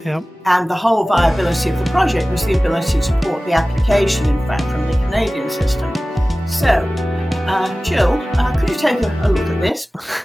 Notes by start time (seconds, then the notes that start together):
Already playing: E3 D4 F#4 G4
0.71 F#5
0.83 E5
1.05 D5
1.13 A3 B3
1.17 B1 D3 A3 D4 F#4 A4 B4 C#5 A5 B5, kick, closed hi-hat, crash
1.51 B3, closed hi-hat
1.74 D4 F#4 A4
1.83 B3 D4 F#4 A4, snare
1.88 closed hi-hat
2.19 A3 C#4 E4, closed hi-hat
2.41 A1 A3
2.53 D3 F#3 C#4 F#4, kick, closed hi-hat
2.88 B1, kick, closed hi-hat
3.09 E4, kick
3.22 D4, snare, closed hi-hat
3.56 A#1, closed hi-hat
3.78 kick, closed hi-hat
3.87 B1 B2 A3 D4 F#4 A4, closed hi-hat
3.92 D3 C#5
4.24 B3, kick, closed hi-hat
4.45 D4 F#4 A4
4.58 B3 D4 F#4 A4, snare, closed hi-hat
4.93 A3 C#4 E4, kick, closed hi-hat
5.13 A1 A3
5.27 D3 F#3 C#4 F#4, closed hi-hat
5.61 B1, kick, closed hi-hat
5.82 E4 B5
5.95 D4 A5, snare, closed hi-hat
6.15 F#5, kick
6.29 E2 G3 E5 F#5, closed hi-hat
6.52 closed hi-hat
6.60 A3 D4 E4 F#4 A4, kick, closed hi-hat
6.65 F#4 G4
6.97 B3, closed hi-hat
7.18 B3 D4 G4
7.31 B3 D4 G4, snare, closed hi-hat
7.65 G3 B3 E4, closed hi-hat
7.85 E2 A3
8.00 B3 D4 F#4, kick, closed hi-hat
8.34 D2, kick, closed hi-hat
8.54 E4, kick
8.68 D4, snare, closed hi-hat
9.02 D#2, closed hi-hat
9.24 kick, closed hi-hat
9.32 E2 E3 A3 D4 F#4 A4
9.36 F#4 G4, closed hi-hat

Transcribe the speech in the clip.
Yep. And the whole viability of the project was the ability to port the application, in fact, from the Canadian system. So, uh, Gill, uh, could you take a, a look at this?